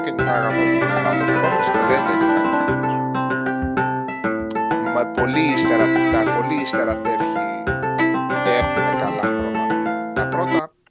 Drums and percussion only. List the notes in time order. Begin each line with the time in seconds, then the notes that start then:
0.18 calabash thump
0.51 calabash click
0.97 calabash click
1.90 calabash thump
2.21 calabash click
2.68 calabash thump
3.00 calabash click
3.46 calabash click
3.62 calabash thump
4.40 calabash thump
4.71 calabash click
5.18 calabash thump
5.33 calabash click
5.49 calabash click
5.65 calabash click
5.96 calabash click
6.11 calabash thump
6.58 calabash click
6.74 calabash click
6.89 calabash thump
7.20 calabash click
7.67 calabash thump
7.99 calabash click
8.61 calabash thump
9.39 calabash thump
9.71 calabash click
10.17 calabash thump
10.49 calabash click